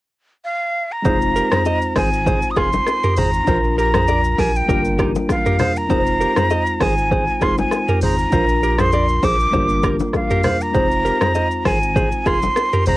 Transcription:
0.45 flute F5
0.92 flute A#5
1.02 sub bass F1, tine electric piano G#3 C4 D#4 F4, clean electric guitar G#4 C5, kick, low conga, shaker
1.07 tine electric piano C5
1.22 shaker
1.36 clean electric guitar G4 A#4, shaker
1.51 clean electric guitar G#4 C5, cross-stick, mid tom, low bongo, shaker
1.65 clean electric guitar C5 D#5, high bongo, shaker
1.81 shaker
1.96 sub bass G#1, clean electric guitar G#4 C5, flute G#5, kick, cross-stick, open hi-hat, low bongo
2.13 shaker
2.26 clean electric guitar G#4 C5, kick, low conga, shaker
2.42 shaker
2.51 flute D#6
2.56 sub bass F1, clean electric guitar F4 G#4, flute C6, kick, cross-stick, high bongo, shaker
2.73 low bongo, shaker
2.86 cross-stick, high bongo, shaker
3.03 clean electric guitar G4 A#4, mid tom, shaker
3.16 sub bass G#1, clean electric guitar G#4 C5, flute A#5, open hi-hat, low conga, shaker
3.34 shaker
3.45 sub bass A#1, tine electric piano D4 F4, clean electric guitar C5, kick, low conga, shaker
3.49 clean electric guitar F4, tine electric piano A#4
3.64 shaker
3.78 clean electric guitar G4 A#4, flute A#5, shaker
3.94 clean electric guitar G#4 C5, cross-stick, mid tom, low bongo, shaker
4.08 clean electric guitar A#4 D5, high bongo, shaker
4.24 shaker
4.38 sub bass A#1, clean electric guitar G4 A#4, flute G#5, kick, open hi-hat, low bongo
4.56 flute G5, shaker
4.66 sub bass G1, tine electric piano G3 A#3 D4 F4, clean electric guitar G4 A#4, kick, low conga, shaker
4.71 tine electric piano A#4
4.85 shaker
4.99 clean electric guitar D#4 G4, kick, cross-stick, high bongo, shaker
5.15 low bongo, shaker
5.29 flute F5, kick, cross-stick, high bongo, shaker
5.46 clean electric guitar G4 A#4, mid tom, shaker
5.59 clean electric guitar G#4 C5, cross-stick, open hi-hat, low conga, shaker
5.76 flute A#5, shaker
5.87 sub bass F1, tine electric piano G#3 C4 D#4 F4, clean electric guitar G#4 C5, kick, low conga, shaker
5.92 tine electric piano A#4
5.99 tine electric piano C5
6.07 shaker
6.21 clean electric guitar G4 A#4, shaker
6.36 clean electric guitar G#4 C5, cross-stick, mid tom, low bongo, shaker
6.50 clean electric guitar C5 D#5, high bongo, shaker
6.66 shaker
6.80 sub bass G#1, clean electric guitar G#4 C5, flute G#5, kick, cross-stick, open hi-hat, low bongo
6.98 shaker
7.11 clean electric guitar G#4 C5, kick, low conga, shaker
7.27 shaker
7.40 sub bass F1, tine electric piano G#3 C4 D#4 F4 C5, clean electric guitar F4 G#4, flute C6, kick, cross-stick, high bongo, shaker
7.58 flute G#5, low bongo, shaker
7.71 cross-stick, high bongo, shaker
7.88 clean electric guitar G4 A#4, mid tom, shaker
8.01 sub bass G#1, clean electric guitar G#4 C5, flute A#5, open hi-hat, low conga, shaker
8.18 shaker
8.30 sub bass A#1, tine electric piano D4 F4, clean electric guitar F4 C5, kick, low conga, shaker
8.35 tine electric piano A#4
8.49 shaker
8.63 clean electric guitar G4 A#4, shaker
8.78 clean electric guitar G#4 C5, flute C6, cross-stick, mid tom, low bongo, shaker
8.92 clean electric guitar A#4 D5, high bongo, shaker
9.09 shaker
9.23 sub bass A#1, clean electric guitar G#4 C5, flute D6, kick, open hi-hat, low bongo, shaker
9.40 shaker
9.51 sub bass G1, tine electric piano G3 A#3 D4 F4, clean electric guitar G4 C5, kick, low conga, shaker
9.56 tine electric piano A#4
9.69 shaker
9.83 clean electric guitar G4 A#4, kick, cross-stick, high bongo, shaker
10.00 low bongo, shaker
10.14 flute F5, kick, cross-stick, high bongo, shaker
10.31 clean electric guitar G4 A#4, mid tom, shaker
10.44 clean electric guitar G#4 C5, cross-stick, open hi-hat, low conga, shaker
10.61 flute A#5, shaker
10.72 sub bass F1, tine electric piano G#3 C4 D#4 F4, clean electric guitar G#4 C5, kick, low conga, shaker
10.77 tine electric piano C5
10.91 shaker
11.05 clean electric guitar G4 A#4, shaker
11.21 clean electric guitar G#4 C5, cross-stick, mid tom, low bongo, shaker
11.35 clean electric guitar C5 D#5, high bongo, shaker
11.51 shaker
11.65 sub bass G#1, clean electric guitar G#4 C5, flute G#5, kick, cross-stick, open hi-hat, low bongo
11.83 shaker
11.96 clean electric guitar G#4 C5, kick, low conga, shaker
12.12 shaker
12.26 sub bass F1, clean electric guitar F4 G#4, flute C6, kick, cross-stick, high bongo, shaker
12.42 low bongo, shaker
12.56 cross-stick, high bongo, shaker
12.73 clean electric guitar G4 A#4, mid tom, shaker
12.86 sub bass G#1, clean electric guitar G#4 C5, flute A#5, open hi-hat, low conga, shaker

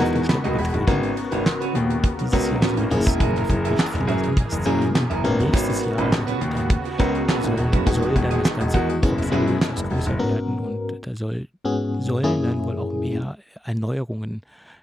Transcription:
Already playing: analog synth pad D#3 G#3 F#4
0.00 grand piano E2, fm electric piano B3 D#4 F#4 A#4 G#5, clean electric guitar F#4 G#4 D#5, closed hi-hat
0.15 muted clean electric guitar stroke, closed hi-hat
0.29 fm electric piano B5, muted clean electric guitar stroke, snare, clap
0.44 grand piano C#2, clean electric guitar F#4 G#4 D#5, closed hi-hat
0.58 grand piano E1, fm electric piano B5, muted clean electric guitar stroke, open hi-hat
0.73 grand piano F#1, muted clean electric guitar stroke, closed hi-hat
0.87 grand piano G#1, analog synth pad C#3 B3 A#4, fm electric piano B3 C#4 F#4 A#4, clean electric guitar C#4 F#4 B4, kick, closed hi-hat
1.03 closed hi-hat
1.16 muted clean electric guitar stroke, closed hi-hat
1.31 grand piano G#1, clean electric guitar C#4 F#4 B4, closed hi-hat
1.45 muted clean electric guitar stroke, snare, clap
1.61 clean electric guitar C#4 F#4 B4, closed hi-hat
1.74 grand piano D#2, muted clean electric guitar stroke, closed hi-hat
1.90 muted clean electric guitar stroke, closed hi-hat
2.04 muted clean electric guitar stroke, kick, closed hi-hat
2.19 muted clean electric guitar stroke, closed hi-hat
2.32 grand piano C#2, fm electric piano B3 C#4 F#4 A#4, clean electric guitar C#4 F#4 B4, kick, closed hi-hat
2.48 muted clean electric guitar stroke, closed hi-hat
2.62 clean electric guitar C#4 F#4 B4, snare, clap
2.77 grand piano G#1, muted clean electric guitar stroke, closed hi-hat
2.90 grand piano F#1, analog synth pad E3 G#4, fm electric piano A#3 C#4 E4 G#4, muted clean electric guitar stroke, closed hi-hat
3.06 grand piano E1, clean electric guitar G#4 A#4 E5, kick, closed hi-hat
3.20 grand piano F#1, clean electric guitar G#4 A#4 E5, kick, closed hi-hat
3.36 closed hi-hat
3.49 grand piano F#1, muted clean electric guitar stroke, kick, closed hi-hat
3.65 clean electric guitar G#4 A#4 E5, closed hi-hat
3.79 snare, clap
3.94 grand piano F#1, muted clean electric guitar stroke, closed hi-hat
4.07 grand piano F#2, clean electric guitar G#4 A#4 E5, closed hi-hat
4.23 muted clean electric guitar stroke, closed hi-hat
4.37 muted clean electric guitar stroke, kick, closed hi-hat
4.52 grand piano F#1, muted clean electric guitar stroke, closed hi-hat
4.66 grand piano F#2, fm electric piano A#3 C#4 E4 G#4, clean electric guitar G#4 A#4 E5, closed hi-hat
4.81 muted clean electric guitar stroke, closed hi-hat
4.95 muted clean electric guitar stroke, snare, clap
5.10 grand piano F#1, clean electric guitar G#4 A#4 E5, closed hi-hat
5.24 grand piano G#1, analog synth pad C#3 B3 F#4, fm electric piano B3 C#4 F#4 A#4, muted clean electric guitar stroke, closed hi-hat
5.40 grand piano F#1, muted clean electric guitar stroke, closed hi-hat
5.53 grand piano G#1, clean electric guitar C#4 F#4 B4, kick, closed hi-hat
5.69 closed hi-hat
5.82 muted clean electric guitar stroke, closed hi-hat
5.98 grand piano G#1, clean electric guitar C#4 F#4 B4, closed hi-hat
6.12 muted clean electric guitar stroke, snare, clap
6.27 clean electric guitar C#4 F#4 B4, closed hi-hat
6.41 grand piano D#2, muted clean electric guitar stroke, closed hi-hat
6.56 muted clean electric guitar stroke, closed hi-hat
6.70 muted clean electric guitar stroke, kick, closed hi-hat
6.85 muted clean electric guitar stroke, closed hi-hat
6.99 grand piano C#2, fm electric piano B3 C#4 F#4 A#4, clean electric guitar C#4 F#4 B4, kick, closed hi-hat
7.14 muted clean electric guitar stroke, closed hi-hat
7.28 clean electric guitar C#4 F#4 B4, snare, clap
7.44 grand piano G#1, muted clean electric guitar stroke, closed hi-hat
7.57 grand piano E1, muted clean electric guitar stroke, closed hi-hat
7.72 grand piano F#1, clean electric guitar C#4 F#4 B4, kick, closed hi-hat
7.86 grand piano E1, analog synth pad D#3 G#3, fm electric piano B3 D#4 F#4 G#4, clean electric guitar F#4 G#4 D#5, kick, closed hi-hat
8.02 closed hi-hat
8.15 grand piano E1, muted clean electric guitar stroke, kick, closed hi-hat
8.31 clean electric guitar F#4 G#4 D#5, closed hi-hat
8.45 snare, clap
8.60 grand piano E1, fm electric piano F#4 D#5, muted clean electric guitar stroke, closed hi-hat
8.73 grand piano E2, clean electric guitar F#4 G#4 D#5, fm electric piano A#4 F#5, kick, closed hi-hat
8.89 fm electric piano F#4 D#5, muted clean electric guitar stroke, closed hi-hat
9.02 grand piano F#1, analog synth pad B2 G#3 E4, fm electric piano B3 C#4 E4 G#4, muted clean electric guitar stroke, kick, closed hi-hat
9.18 grand piano F#1, muted clean electric guitar stroke, closed hi-hat
9.31 grand piano F#2, fm electric piano B3 C#4 E4 G#4, clean electric guitar G#4 B4 E5, closed hi-hat
9.48 muted clean electric guitar stroke, closed hi-hat
9.61 muted clean electric guitar stroke, snare, clap
9.77 grand piano F#1, muted clean electric guitar stroke, closed hi-hat
9.90 grand piano E1, open hi-hat
10.06 grand piano F#1, muted clean electric guitar stroke, closed hi-hat
10.19 fm electric piano G#2 B3 C#4 F#4 A#4
11.64 fm electric piano G#2 B3 C#4 F#4 G#4
12.23 fm electric piano F#2 A#3 C#4 E4 G#4

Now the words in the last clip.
auf der Stelle getreten. Und dieses Jahr soll das im Endeffekt nicht viel was anders sein. Und nächstes Jahr soll dann, sollen, soll dann das ganze Portfolio etwas größer werden und da soll, sollen dann wohl auch mehr Erneuerungen